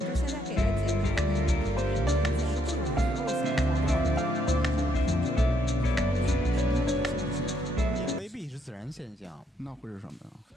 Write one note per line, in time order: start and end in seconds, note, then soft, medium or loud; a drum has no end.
0.00 0.55 E3 medium
0.00 0.53 F#3 medium
0.00 0.26 A3 medium
0.00 0.54 E4 medium
0.00 0.54 F#4 loud
0.00 0.55 G#4 medium
0.00 0.56 A4 medium
0.00 0.60 C#5 loud
0.15 kick loud
0.15 shaker soft
0.28 0.56 C#4 medium
0.28 shaker medium
0.45 shaker soft
0.56 1.14 G1 loud
0.56 5.34 D3 medium
0.56 1.00 G3 medium
0.56 2.95 G3 medium
0.56 2.95 A#3 medium
0.56 1.00 F4 medium
0.56 2.95 F4 medium
0.56 1.01 A4 medium
0.56 1.01 A#4 medium
0.56 1.13 E5 loud
0.56 kick loud
0.56 shaker soft
0.88 1.16 F4 medium
0.88 shaker medium
1.03 1.44 G3 loud
1.03 1.44 F4 medium
1.03 1.45 A4 medium
1.03 1.45 A#4 loud
1.03 kick medium
1.03 shaker soft
1.17 1.60 D2 medium
1.17 1.36 A3 medium
1.17 1.79 D5 loud
1.17 finger snap medium
1.17 shaker soft
1.35 shaker soft
1.45 2.93 G3 medium
1.45 2.94 F4 medium
1.45 2.95 A4 medium
1.45 kick loud
1.45 shaker medium
1.50 2.96 A#4 medium
1.65 2.08 G1 medium
1.65 shaker soft
1.77 2.07 A#3 medium
1.77 2.08 C5 loud
1.77 shaker soft
1.95 shaker soft
2.07 2.94 D2 loud
2.07 2.37 D4 medium
2.07 3.00 D5 loud
2.07 shaker medium
2.25 finger snap medium
2.25 shaker soft
2.38 shaker soft
2.56 shaker soft
2.68 2.97 F4 medium
2.68 shaker medium
2.86 shaker soft
2.96 3.40 D3 medium
2.96 5.36 F3 medium
2.96 3.16 A3 medium
2.96 3.40 C4 medium
2.96 5.35 C4 medium
2.96 3.41 F4 medium
2.96 5.36 D5 loud
2.96 3.28 F5 loud
2.96 3.41 F5 loud
2.96 kick loud
2.96 shaker soft
3.16 shaker soft
3.27 3.83 C5 loud
3.27 shaker medium
3.44 3.84 D3 medium
3.44 3.84 C4 medium
3.44 3.85 F4 medium
3.44 3.85 E5 loud
3.44 shaker soft
3.58 4.00 D2 loud
3.58 3.86 C4 medium
3.58 finger snap medium
3.58 shaker soft
3.75 shaker soft
3.85 4.90 D3 medium
3.85 4.91 C4 medium
3.85 4.16 D4 medium
3.85 4.92 F4 medium
3.85 4.18 E5 loud
3.85 kick loud
3.85 shaker medium
3.90 4.92 D5 medium
4.05 4.16 D2 medium
4.05 shaker soft
4.17 4.48 F5 loud
4.17 shaker soft
4.35 shaker soft
4.47 5.04 D2 medium
4.47 4.75 E4 loud
4.47 5.40 C5 medium
4.47 shaker medium
4.65 finger snap medium
4.65 shaker soft
4.78 5.05 D4 medium
4.78 shaker soft
4.94 5.34 D3 medium
4.94 5.34 C4 medium
4.94 5.35 F4 medium
4.94 5.35 E5 medium
4.94 kick loud
4.94 shaker soft
5.08 5.22 F2 loud
5.08 shaker medium
5.25 shaker soft
5.36 5.94 B1 loud
5.36 7.75 D3 medium
5.36 8.19 F#3 medium
5.36 5.56 A3 medium
5.36 5.80 B3 medium
5.36 7.75 B3 medium
5.36 7.75 D4 loud
5.36 5.81 A4 medium
5.36 5.81 C#5 medium
5.36 5.81 D5 medium
5.36 5.93 E5 loud
5.36 kick loud
5.36 shaker soft
5.68 shaker medium
5.83 6.24 B3 medium
5.83 6.24 A4 medium
5.83 6.25 C#5 medium
5.83 6.25 D5 medium
5.83 kick medium
5.83 shaker soft
5.97 6.40 F#1 loud
5.97 6.26 B3 medium
5.97 6.59 D5 loud
5.97 finger snap medium
5.97 shaker soft
6.15 shaker soft
6.25 7.73 B3 medium
6.25 6.56 C#4 medium
6.25 7.74 A4 medium
6.25 7.75 B4 medium
6.25 kick loud
6.25 shaker medium
6.29 7.75 D4 medium
6.45 6.88 B1 medium
6.45 shaker soft
6.57 6.82 C#5 loud
6.57 shaker soft
6.75 shaker soft
6.81 6.87 D5 medium
6.87 7.74 F#1 loud
6.87 7.16 D4 medium
6.87 7.43 C#5 loud
6.87 shaker medium
7.05 finger snap medium
7.05 shaker soft
7.18 7.36 A3 medium
7.18 shaker soft
7.35 shaker soft
7.48 shaker medium
7.65 shaker soft
7.77 8.19 C#3 medium
7.77 8.19 F#3 medium
7.77 8.06 A3 medium
7.77 8.19 E4 medium
7.77 8.19 G#4 medium
7.77 8.19 A4 medium
7.77 8.19 E5 medium
7.77 kick loud
7.77 shaker soft
7.96 shaker soft
8.08 8.19 C#4 medium
8.08 shaker medium